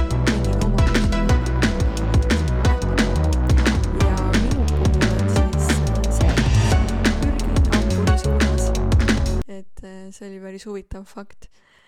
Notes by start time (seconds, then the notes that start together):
Already playing: G3 E4 B4
0.10 B1, closed hi-hat
0.28 snare, closed hi-hat
0.44 G1, closed hi-hat
0.53 closed hi-hat
0.61 E1, closed hi-hat
0.78 E4 B4 E5, kick, closed hi-hat
0.87 snare, closed hi-hat
0.95 snare, closed hi-hat
1.04 kick, closed hi-hat
1.12 E4 B4 E5, closed hi-hat
1.29 B1 F#3 B3 D#4 F#4 B4, kick, closed hi-hat
1.46 closed hi-hat
1.63 snare, closed hi-hat
1.80 A1, kick, closed hi-hat
1.97 closed hi-hat
2.14 kick, closed hi-hat
2.22 closed hi-hat
2.31 D#2, snare, closed hi-hat
2.39 closed hi-hat
2.48 B1, closed hi-hat
2.65 B3 F#4 B4, kick, closed hi-hat
2.82 F#1, closed hi-hat
2.99 snare, closed hi-hat
3.16 D#2, closed hi-hat
3.24 closed hi-hat
3.33 B1, closed hi-hat
3.49 kick, closed hi-hat
3.58 snare, closed hi-hat
3.67 snare, closed hi-hat
3.75 kick, closed hi-hat
3.84 closed hi-hat
4.00 G1 G3 A3 D4 G4 D5, kick, closed hi-hat
4.17 closed hi-hat
4.34 snare, closed hi-hat
4.51 D2, kick, closed hi-hat
4.68 closed hi-hat
4.85 kick, closed hi-hat
4.94 closed hi-hat
5.02 A1, snare, closed hi-hat
5.11 closed hi-hat
5.19 G2, closed hi-hat
5.36 G3 D4 G4, kick, closed hi-hat
5.53 D2, closed hi-hat
5.70 snare, closed hi-hat
5.87 A1, closed hi-hat
5.95 closed hi-hat
6.04 A1, closed hi-hat, reverse cymbal
6.21 kick, closed hi-hat, high tom
6.29 snare, closed hi-hat
6.38 snare, closed hi-hat, mid tom
6.46 kick, closed hi-hat, mid tom
6.55 closed hi-hat, mid tom
6.63 mid tom
6.72 F#1 F#4 C#5 F#5, kick, closed hi-hat
6.89 closed hi-hat
7.05 snare, closed hi-hat
7.22 E1, kick, closed hi-hat
7.39 closed hi-hat
7.56 kick, closed hi-hat
7.65 closed hi-hat
7.73 A1, snare, closed hi-hat
7.82 closed hi-hat
7.90 F#2, open hi-hat
8.07 F#4 C#5 F#5, kick, closed hi-hat
8.24 C#2, closed hi-hat
8.41 snare, closed hi-hat
8.58 A1, closed hi-hat
8.67 closed hi-hat
8.75 F#1, closed hi-hat
8.92 kick, closed hi-hat
9.00 snare, closed hi-hat
9.09 snare, closed hi-hat
9.17 kick, closed hi-hat
9.22 F1, open hi-hat